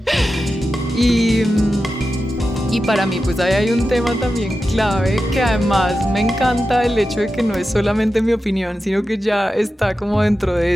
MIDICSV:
0, 0, Header, 1, 6, 480
1, 0, Start_track
1, 0, Key_signature, 0, "major"
1, 0, Tempo, 555556
1, 155, Time_signature, 4, 2, 24, 8
1, 9255, End_track
2, 0, Start_track
2, 0, Title_t, "Vibraphone"
2, 0, Program_c, 0, 11
2, 4492, Note_on_c, 0, 70, 86
2, 4725, Note_on_c, 0, 72, 91
2, 4730, Note_off_c, 0, 70, 0
2, 4959, Note_on_c, 0, 79, 111
2, 4967, Note_off_c, 0, 72, 0
2, 5194, Note_on_c, 0, 77, 96
2, 5204, Note_off_c, 0, 79, 0
2, 5678, Note_on_c, 0, 79, 100
2, 5689, Note_off_c, 0, 77, 0
2, 5899, Note_off_c, 0, 79, 0
2, 5923, Note_on_c, 0, 76, 100
2, 6165, Note_on_c, 0, 74, 91
2, 6166, Note_off_c, 0, 76, 0
2, 6383, Note_off_c, 0, 74, 0
2, 6404, Note_on_c, 0, 72, 82
2, 7565, Note_off_c, 0, 72, 0
2, 9255, End_track
3, 0, Start_track
3, 0, Title_t, "Tine electric piano"
3, 0, Program_c, 1, 4
3, 138, Note_on_c, 1, 59, 78
3, 150, Note_on_c, 1, 62, 73
3, 161, Note_on_c, 1, 64, 72
3, 175, Note_on_c, 1, 67, 90
3, 332, Control_c, 1, 64, 127
3, 1322, Note_off_c, 1, 59, 0
3, 1327, Note_off_c, 1, 62, 0
3, 1333, Note_off_c, 1, 64, 0
3, 1335, Note_on_c, 1, 59, 71
3, 1340, Note_off_c, 1, 67, 0
3, 1350, Note_on_c, 1, 62, 66
3, 1361, Note_on_c, 1, 64, 69
3, 1377, Note_on_c, 1, 67, 77
3, 2040, Note_off_c, 1, 59, 0
3, 2048, Note_off_c, 1, 62, 0
3, 2053, Note_off_c, 1, 64, 0
3, 2055, Note_on_c, 1, 59, 81
3, 2061, Note_off_c, 1, 67, 0
3, 2070, Note_on_c, 1, 62, 77
3, 2084, Note_on_c, 1, 64, 71
3, 2095, Note_on_c, 1, 67, 88
3, 3240, Note_off_c, 1, 59, 0
3, 3247, Note_off_c, 1, 62, 0
3, 3255, Note_off_c, 1, 64, 0
3, 3260, Note_off_c, 1, 67, 0
3, 3266, Note_on_c, 1, 59, 71
3, 3275, Note_on_c, 1, 62, 70
3, 3282, Note_on_c, 1, 64, 67
3, 3285, Note_on_c, 1, 67, 83
3, 3738, Note_off_c, 1, 59, 0
3, 3742, Note_off_c, 1, 62, 0
3, 3746, Note_off_c, 1, 64, 0
3, 3747, Note_off_c, 1, 67, 0
3, 3766, Control_c, 1, 64, 0
3, 3916, Control_c, 1, 64, 127
3, 3976, Note_on_c, 1, 60, 88
3, 3990, Note_on_c, 1, 62, 78
3, 4003, Note_on_c, 1, 65, 73
3, 4017, Note_on_c, 1, 67, 88
3, 5160, Note_off_c, 1, 60, 0
3, 5167, Note_off_c, 1, 62, 0
3, 5174, Note_off_c, 1, 65, 0
3, 5176, Note_on_c, 1, 60, 78
3, 5181, Note_off_c, 1, 67, 0
3, 5187, Note_on_c, 1, 62, 64
3, 5202, Note_on_c, 1, 65, 69
3, 5215, Note_on_c, 1, 67, 82
3, 5880, Note_off_c, 1, 60, 0
3, 5886, Note_off_c, 1, 62, 0
3, 5894, Note_off_c, 1, 65, 0
3, 5898, Note_on_c, 1, 60, 82
3, 5900, Note_off_c, 1, 67, 0
3, 5909, Note_on_c, 1, 62, 76
3, 5921, Note_on_c, 1, 65, 78
3, 5935, Note_on_c, 1, 67, 93
3, 7082, Note_off_c, 1, 60, 0
3, 7087, Note_off_c, 1, 62, 0
3, 7093, Note_off_c, 1, 65, 0
3, 7093, Note_on_c, 1, 60, 81
3, 7100, Note_off_c, 1, 67, 0
3, 7106, Note_on_c, 1, 62, 69
3, 7120, Note_on_c, 1, 65, 76
3, 7134, Note_on_c, 1, 67, 86
3, 7799, Note_off_c, 1, 60, 0
3, 7805, Note_off_c, 1, 62, 0
3, 7812, Note_off_c, 1, 65, 0
3, 7819, Note_off_c, 1, 67, 0
3, 7847, Control_c, 1, 64, 0
3, 9255, End_track
4, 0, Start_track
4, 0, Title_t, "Analog synth pad"
4, 0, Program_c, 2, 89
4, 148, Note_on_c, 2, 59, 66
4, 149, Note_on_c, 2, 64, 78
4, 151, Note_on_c, 2, 48, 74
4, 2052, Note_off_c, 2, 59, 0
4, 3717, Note_off_c, 2, 64, 0
4, 3718, Note_off_c, 2, 48, 0
4, 3739, Note_on_c, 2, 62, 84
4, 3741, Note_on_c, 2, 58, 70
4, 3743, Note_on_c, 2, 55, 76
4, 7792, Note_off_c, 2, 62, 0
4, 7793, Note_off_c, 2, 58, 0
4, 7794, Note_off_c, 2, 55, 0
4, 9255, End_track
5, 0, Start_track
5, 0, Title_t, "Fingered electric bass"
5, 0, Program_c, 3, 33
5, 154, Note_on_c, 3, 36, 90
5, 445, Note_off_c, 3, 36, 0
5, 530, Note_on_c, 3, 36, 73
5, 809, Note_off_c, 3, 36, 0
5, 874, Note_on_c, 3, 36, 82
5, 1033, Note_off_c, 3, 36, 0
5, 1121, Note_on_c, 3, 36, 79
5, 1201, Note_off_c, 3, 36, 0
5, 1355, Note_on_c, 3, 36, 70
5, 1646, Note_off_c, 3, 36, 0
5, 1731, Note_on_c, 3, 36, 93
5, 2010, Note_off_c, 3, 36, 0
5, 2075, Note_on_c, 3, 36, 92
5, 2365, Note_off_c, 3, 36, 0
5, 2447, Note_on_c, 3, 36, 76
5, 2728, Note_off_c, 3, 36, 0
5, 2793, Note_on_c, 3, 36, 86
5, 2953, Note_off_c, 3, 36, 0
5, 3033, Note_on_c, 3, 36, 80
5, 3117, Note_off_c, 3, 36, 0
5, 3274, Note_on_c, 3, 36, 71
5, 3565, Note_off_c, 3, 36, 0
5, 3649, Note_on_c, 3, 34, 88
5, 3929, Note_off_c, 3, 34, 0
5, 3994, Note_on_c, 3, 34, 97
5, 4285, Note_off_c, 3, 34, 0
5, 4368, Note_on_c, 3, 34, 83
5, 4648, Note_off_c, 3, 34, 0
5, 4712, Note_on_c, 3, 34, 86
5, 4872, Note_off_c, 3, 34, 0
5, 4951, Note_on_c, 3, 34, 77
5, 5036, Note_off_c, 3, 34, 0
5, 5194, Note_on_c, 3, 34, 78
5, 5485, Note_off_c, 3, 34, 0
5, 5563, Note_on_c, 3, 34, 97
5, 5845, Note_off_c, 3, 34, 0
5, 5913, Note_on_c, 3, 34, 97
5, 6205, Note_off_c, 3, 34, 0
5, 6289, Note_on_c, 3, 34, 86
5, 6568, Note_off_c, 3, 34, 0
5, 6632, Note_on_c, 3, 34, 88
5, 6792, Note_off_c, 3, 34, 0
5, 6879, Note_on_c, 3, 34, 81
5, 6960, Note_off_c, 3, 34, 0
5, 7114, Note_on_c, 3, 34, 73
5, 7405, Note_off_c, 3, 34, 0
5, 7490, Note_on_c, 3, 46, 94
5, 7769, Note_off_c, 3, 46, 0
5, 9255, End_track
6, 0, Start_track
6, 0, Title_t, "Drums"
6, 154, Note_on_c, 9, 36, 101
6, 155, Note_on_c, 9, 46, 66
6, 155, Note_on_c, 9, 62, 48
6, 163, Note_on_c, 9, 69, 39
6, 240, Note_off_c, 9, 36, 0
6, 241, Note_off_c, 9, 46, 0
6, 241, Note_off_c, 9, 62, 0
6, 250, Note_off_c, 9, 69, 0
6, 291, Note_on_c, 9, 46, 39
6, 291, Note_on_c, 9, 75, 68
6, 299, Note_on_c, 9, 69, 18
6, 377, Note_off_c, 9, 46, 0
6, 377, Note_off_c, 9, 75, 0
6, 385, Note_off_c, 9, 69, 0
6, 401, Note_on_c, 9, 63, 73
6, 403, Note_on_c, 9, 69, 71
6, 487, Note_off_c, 9, 63, 0
6, 490, Note_off_c, 9, 69, 0
6, 532, Note_on_c, 9, 46, 29
6, 536, Note_on_c, 9, 62, 60
6, 540, Note_on_c, 9, 69, 31
6, 618, Note_off_c, 9, 46, 0
6, 622, Note_off_c, 9, 62, 0
6, 626, Note_off_c, 9, 69, 0
6, 638, Note_on_c, 9, 37, 93
6, 638, Note_on_c, 9, 46, 64
6, 646, Note_on_c, 9, 69, 42
6, 724, Note_off_c, 9, 37, 0
6, 724, Note_off_c, 9, 46, 0
6, 733, Note_off_c, 9, 69, 0
6, 773, Note_on_c, 9, 46, 41
6, 782, Note_on_c, 9, 69, 21
6, 860, Note_off_c, 9, 46, 0
6, 868, Note_off_c, 9, 69, 0
6, 873, Note_on_c, 9, 36, 94
6, 884, Note_on_c, 9, 69, 71
6, 959, Note_off_c, 9, 36, 0
6, 970, Note_off_c, 9, 69, 0
6, 1011, Note_on_c, 9, 62, 45
6, 1011, Note_on_c, 9, 64, 74
6, 1012, Note_on_c, 9, 46, 29
6, 1012, Note_on_c, 9, 75, 71
6, 1020, Note_on_c, 9, 69, 31
6, 1098, Note_off_c, 9, 46, 0
6, 1098, Note_off_c, 9, 62, 0
6, 1098, Note_off_c, 9, 64, 0
6, 1098, Note_off_c, 9, 75, 0
6, 1107, Note_off_c, 9, 69, 0
6, 1114, Note_on_c, 9, 46, 64
6, 1123, Note_on_c, 9, 69, 39
6, 1201, Note_off_c, 9, 46, 0
6, 1209, Note_off_c, 9, 69, 0
6, 1249, Note_on_c, 9, 46, 42
6, 1253, Note_on_c, 9, 64, 81
6, 1258, Note_on_c, 9, 69, 20
6, 1336, Note_off_c, 9, 46, 0
6, 1340, Note_off_c, 9, 64, 0
6, 1344, Note_off_c, 9, 69, 0
6, 1354, Note_on_c, 9, 36, 57
6, 1358, Note_on_c, 9, 63, 57
6, 1363, Note_on_c, 9, 62, 71
6, 1365, Note_on_c, 9, 69, 74
6, 1440, Note_off_c, 9, 36, 0
6, 1445, Note_off_c, 9, 63, 0
6, 1449, Note_off_c, 9, 62, 0
6, 1451, Note_off_c, 9, 69, 0
6, 1492, Note_on_c, 9, 46, 32
6, 1500, Note_on_c, 9, 69, 32
6, 1578, Note_off_c, 9, 46, 0
6, 1587, Note_off_c, 9, 69, 0
6, 1596, Note_on_c, 9, 37, 94
6, 1596, Note_on_c, 9, 46, 60
6, 1605, Note_on_c, 9, 69, 38
6, 1683, Note_off_c, 9, 37, 0
6, 1683, Note_off_c, 9, 46, 0
6, 1691, Note_off_c, 9, 69, 0
6, 1734, Note_on_c, 9, 46, 46
6, 1734, Note_on_c, 9, 75, 77
6, 1742, Note_on_c, 9, 69, 20
6, 1820, Note_off_c, 9, 46, 0
6, 1820, Note_off_c, 9, 75, 0
6, 1829, Note_off_c, 9, 69, 0
6, 1841, Note_on_c, 9, 69, 71
6, 1844, Note_on_c, 9, 62, 47
6, 1927, Note_off_c, 9, 69, 0
6, 1930, Note_off_c, 9, 62, 0
6, 1979, Note_on_c, 9, 69, 30
6, 2065, Note_off_c, 9, 69, 0
6, 2073, Note_on_c, 9, 36, 99
6, 2075, Note_on_c, 9, 46, 64
6, 2084, Note_on_c, 9, 69, 42
6, 2159, Note_off_c, 9, 36, 0
6, 2162, Note_off_c, 9, 46, 0
6, 2170, Note_off_c, 9, 69, 0
6, 2213, Note_on_c, 9, 46, 41
6, 2218, Note_on_c, 9, 62, 73
6, 2218, Note_on_c, 9, 64, 73
6, 2222, Note_on_c, 9, 69, 20
6, 2300, Note_off_c, 9, 46, 0
6, 2304, Note_off_c, 9, 62, 0
6, 2304, Note_off_c, 9, 64, 0
6, 2308, Note_off_c, 9, 69, 0
6, 2319, Note_on_c, 9, 63, 86
6, 2323, Note_on_c, 9, 69, 74
6, 2405, Note_off_c, 9, 63, 0
6, 2410, Note_off_c, 9, 69, 0
6, 2454, Note_on_c, 9, 46, 29
6, 2454, Note_on_c, 9, 75, 74
6, 2462, Note_on_c, 9, 69, 31
6, 2540, Note_off_c, 9, 46, 0
6, 2540, Note_off_c, 9, 75, 0
6, 2549, Note_off_c, 9, 69, 0
6, 2555, Note_on_c, 9, 37, 95
6, 2555, Note_on_c, 9, 46, 64
6, 2563, Note_on_c, 9, 69, 43
6, 2642, Note_off_c, 9, 37, 0
6, 2642, Note_off_c, 9, 46, 0
6, 2650, Note_off_c, 9, 69, 0
6, 2693, Note_on_c, 9, 46, 40
6, 2695, Note_on_c, 9, 62, 50
6, 2701, Note_on_c, 9, 69, 21
6, 2779, Note_off_c, 9, 46, 0
6, 2781, Note_off_c, 9, 62, 0
6, 2787, Note_off_c, 9, 69, 0
6, 2793, Note_on_c, 9, 36, 104
6, 2802, Note_on_c, 9, 69, 77
6, 2879, Note_off_c, 9, 36, 0
6, 2888, Note_off_c, 9, 69, 0
6, 2929, Note_on_c, 9, 46, 30
6, 2938, Note_on_c, 9, 69, 33
6, 3016, Note_off_c, 9, 46, 0
6, 3024, Note_off_c, 9, 69, 0
6, 3030, Note_on_c, 9, 46, 62
6, 3039, Note_on_c, 9, 69, 43
6, 3042, Note_on_c, 9, 62, 75
6, 3117, Note_off_c, 9, 46, 0
6, 3125, Note_off_c, 9, 69, 0
6, 3129, Note_off_c, 9, 62, 0
6, 3171, Note_on_c, 9, 46, 44
6, 3171, Note_on_c, 9, 75, 71
6, 3179, Note_on_c, 9, 69, 21
6, 3258, Note_off_c, 9, 46, 0
6, 3258, Note_off_c, 9, 75, 0
6, 3266, Note_off_c, 9, 69, 0
6, 3273, Note_on_c, 9, 36, 60
6, 3275, Note_on_c, 9, 63, 61
6, 3283, Note_on_c, 9, 69, 77
6, 3360, Note_off_c, 9, 36, 0
6, 3362, Note_off_c, 9, 63, 0
6, 3369, Note_off_c, 9, 69, 0
6, 3414, Note_on_c, 9, 46, 33
6, 3422, Note_on_c, 9, 69, 36
6, 3500, Note_off_c, 9, 46, 0
6, 3509, Note_off_c, 9, 69, 0
6, 3516, Note_on_c, 9, 37, 93
6, 3516, Note_on_c, 9, 46, 60
6, 3517, Note_on_c, 9, 62, 50
6, 3524, Note_on_c, 9, 69, 42
6, 3602, Note_off_c, 9, 37, 0
6, 3602, Note_off_c, 9, 46, 0
6, 3603, Note_off_c, 9, 62, 0
6, 3610, Note_off_c, 9, 69, 0
6, 3649, Note_on_c, 9, 36, 62
6, 3650, Note_on_c, 9, 46, 44
6, 3658, Note_on_c, 9, 69, 23
6, 3736, Note_off_c, 9, 36, 0
6, 3736, Note_off_c, 9, 46, 0
6, 3744, Note_off_c, 9, 69, 0
6, 3763, Note_on_c, 9, 69, 73
6, 3849, Note_off_c, 9, 69, 0
6, 3890, Note_on_c, 9, 62, 74
6, 3892, Note_on_c, 9, 75, 68
6, 3900, Note_on_c, 9, 69, 30
6, 3976, Note_off_c, 9, 62, 0
6, 3978, Note_off_c, 9, 75, 0
6, 3987, Note_off_c, 9, 69, 0
6, 3993, Note_on_c, 9, 36, 108
6, 3993, Note_on_c, 9, 46, 62
6, 4001, Note_on_c, 9, 69, 46
6, 4079, Note_off_c, 9, 36, 0
6, 4079, Note_off_c, 9, 46, 0
6, 4088, Note_off_c, 9, 69, 0
6, 4134, Note_on_c, 9, 46, 39
6, 4142, Note_on_c, 9, 69, 21
6, 4220, Note_off_c, 9, 46, 0
6, 4229, Note_off_c, 9, 69, 0
6, 4239, Note_on_c, 9, 63, 84
6, 4240, Note_on_c, 9, 69, 75
6, 4325, Note_off_c, 9, 63, 0
6, 4326, Note_off_c, 9, 69, 0
6, 4369, Note_on_c, 9, 46, 28
6, 4377, Note_on_c, 9, 69, 32
6, 4379, Note_on_c, 9, 62, 47
6, 4455, Note_off_c, 9, 46, 0
6, 4464, Note_off_c, 9, 69, 0
6, 4466, Note_off_c, 9, 62, 0
6, 4475, Note_on_c, 9, 37, 101
6, 4475, Note_on_c, 9, 46, 64
6, 4484, Note_on_c, 9, 69, 46
6, 4562, Note_off_c, 9, 37, 0
6, 4562, Note_off_c, 9, 46, 0
6, 4570, Note_off_c, 9, 69, 0
6, 4613, Note_on_c, 9, 46, 40
6, 4613, Note_on_c, 9, 75, 70
6, 4621, Note_on_c, 9, 69, 22
6, 4699, Note_off_c, 9, 46, 0
6, 4699, Note_off_c, 9, 75, 0
6, 4708, Note_off_c, 9, 69, 0
6, 4712, Note_on_c, 9, 36, 110
6, 4715, Note_on_c, 9, 62, 74
6, 4722, Note_on_c, 9, 69, 78
6, 4798, Note_off_c, 9, 36, 0
6, 4801, Note_off_c, 9, 62, 0
6, 4809, Note_off_c, 9, 69, 0
6, 4850, Note_on_c, 9, 64, 75
6, 4851, Note_on_c, 9, 46, 29
6, 4860, Note_on_c, 9, 69, 32
6, 4937, Note_off_c, 9, 64, 0
6, 4938, Note_off_c, 9, 46, 0
6, 4946, Note_off_c, 9, 69, 0
6, 4955, Note_on_c, 9, 46, 61
6, 4963, Note_on_c, 9, 69, 42
6, 5041, Note_off_c, 9, 46, 0
6, 5049, Note_off_c, 9, 69, 0
6, 5092, Note_on_c, 9, 46, 42
6, 5095, Note_on_c, 9, 64, 79
6, 5100, Note_on_c, 9, 69, 21
6, 5178, Note_off_c, 9, 46, 0
6, 5182, Note_off_c, 9, 64, 0
6, 5184, Note_on_c, 9, 62, 44
6, 5186, Note_off_c, 9, 69, 0
6, 5192, Note_on_c, 9, 36, 65
6, 5194, Note_on_c, 9, 63, 56
6, 5200, Note_on_c, 9, 69, 79
6, 5271, Note_off_c, 9, 62, 0
6, 5279, Note_off_c, 9, 36, 0
6, 5281, Note_off_c, 9, 63, 0
6, 5286, Note_off_c, 9, 69, 0
6, 5328, Note_on_c, 9, 46, 28
6, 5328, Note_on_c, 9, 75, 77
6, 5337, Note_on_c, 9, 69, 35
6, 5415, Note_off_c, 9, 46, 0
6, 5415, Note_off_c, 9, 75, 0
6, 5423, Note_off_c, 9, 69, 0
6, 5435, Note_on_c, 9, 37, 91
6, 5435, Note_on_c, 9, 46, 59
6, 5444, Note_on_c, 9, 69, 44
6, 5522, Note_off_c, 9, 37, 0
6, 5522, Note_off_c, 9, 46, 0
6, 5530, Note_off_c, 9, 69, 0
6, 5561, Note_on_c, 9, 62, 76
6, 5569, Note_on_c, 9, 46, 42
6, 5577, Note_on_c, 9, 69, 23
6, 5648, Note_off_c, 9, 62, 0
6, 5655, Note_off_c, 9, 46, 0
6, 5664, Note_off_c, 9, 69, 0
6, 5679, Note_on_c, 9, 69, 75
6, 5766, Note_off_c, 9, 69, 0
6, 5816, Note_on_c, 9, 69, 35
6, 5902, Note_off_c, 9, 69, 0
6, 5911, Note_on_c, 9, 46, 61
6, 5912, Note_on_c, 9, 36, 108
6, 5919, Note_on_c, 9, 69, 47
6, 5997, Note_off_c, 9, 46, 0
6, 5998, Note_off_c, 9, 36, 0
6, 6006, Note_off_c, 9, 69, 0
6, 6047, Note_on_c, 9, 46, 41
6, 6047, Note_on_c, 9, 75, 72
6, 6049, Note_on_c, 9, 64, 78
6, 6052, Note_on_c, 9, 62, 46
6, 6055, Note_on_c, 9, 69, 21
6, 6133, Note_off_c, 9, 46, 0
6, 6133, Note_off_c, 9, 75, 0
6, 6136, Note_off_c, 9, 64, 0
6, 6138, Note_off_c, 9, 62, 0
6, 6141, Note_off_c, 9, 69, 0
6, 6145, Note_on_c, 9, 63, 93
6, 6158, Note_on_c, 9, 69, 79
6, 6232, Note_off_c, 9, 63, 0
6, 6244, Note_off_c, 9, 69, 0
6, 6288, Note_on_c, 9, 46, 28
6, 6296, Note_on_c, 9, 69, 32
6, 6374, Note_off_c, 9, 46, 0
6, 6382, Note_off_c, 9, 69, 0
6, 6387, Note_on_c, 9, 62, 71
6, 6391, Note_on_c, 9, 37, 101
6, 6391, Note_on_c, 9, 46, 65
6, 6399, Note_on_c, 9, 69, 46
6, 6473, Note_off_c, 9, 62, 0
6, 6477, Note_off_c, 9, 37, 0
6, 6477, Note_off_c, 9, 46, 0
6, 6486, Note_off_c, 9, 69, 0
6, 6528, Note_on_c, 9, 46, 41
6, 6536, Note_on_c, 9, 69, 22
6, 6614, Note_off_c, 9, 46, 0
6, 6623, Note_off_c, 9, 69, 0
6, 6632, Note_on_c, 9, 36, 108
6, 6640, Note_on_c, 9, 69, 76
6, 6719, Note_off_c, 9, 36, 0
6, 6726, Note_off_c, 9, 69, 0
6, 6766, Note_on_c, 9, 64, 78
6, 6771, Note_on_c, 9, 46, 26
6, 6771, Note_on_c, 9, 75, 72
6, 6780, Note_on_c, 9, 69, 32
6, 6853, Note_off_c, 9, 64, 0
6, 6858, Note_off_c, 9, 46, 0
6, 6858, Note_off_c, 9, 75, 0
6, 6866, Note_off_c, 9, 69, 0
6, 6874, Note_on_c, 9, 46, 56
6, 6876, Note_on_c, 9, 62, 53
6, 6882, Note_on_c, 9, 69, 44
6, 6960, Note_off_c, 9, 46, 0
6, 6963, Note_off_c, 9, 62, 0
6, 6969, Note_off_c, 9, 69, 0
6, 7013, Note_on_c, 9, 46, 43
6, 7021, Note_on_c, 9, 69, 23
6, 7099, Note_off_c, 9, 46, 0
6, 7108, Note_off_c, 9, 69, 0
6, 7113, Note_on_c, 9, 63, 62
6, 7114, Note_on_c, 9, 36, 64
6, 7123, Note_on_c, 9, 69, 75
6, 7199, Note_off_c, 9, 63, 0
6, 7200, Note_off_c, 9, 36, 0
6, 7209, Note_off_c, 9, 69, 0
6, 7250, Note_on_c, 9, 62, 69
6, 7253, Note_on_c, 9, 46, 28
6, 7261, Note_on_c, 9, 69, 34
6, 7337, Note_off_c, 9, 62, 0
6, 7339, Note_off_c, 9, 46, 0
6, 7348, Note_off_c, 9, 69, 0
6, 7356, Note_on_c, 9, 37, 90
6, 7356, Note_on_c, 9, 46, 60
6, 7365, Note_on_c, 9, 69, 39
6, 7443, Note_off_c, 9, 37, 0
6, 7443, Note_off_c, 9, 46, 0
6, 7451, Note_off_c, 9, 69, 0
6, 7491, Note_on_c, 9, 36, 58
6, 7492, Note_on_c, 9, 46, 40
6, 7492, Note_on_c, 9, 75, 76
6, 7500, Note_on_c, 9, 69, 22
6, 7578, Note_off_c, 9, 36, 0
6, 7578, Note_off_c, 9, 46, 0
6, 7578, Note_off_c, 9, 75, 0
6, 7587, Note_off_c, 9, 69, 0
6, 7602, Note_on_c, 9, 69, 82
6, 7688, Note_off_c, 9, 69, 0
6, 7735, Note_on_c, 9, 62, 51
6, 7737, Note_on_c, 9, 69, 32
6, 7822, Note_off_c, 9, 62, 0
6, 7823, Note_off_c, 9, 69, 0
6, 9255, End_track
0, 0, End_of_file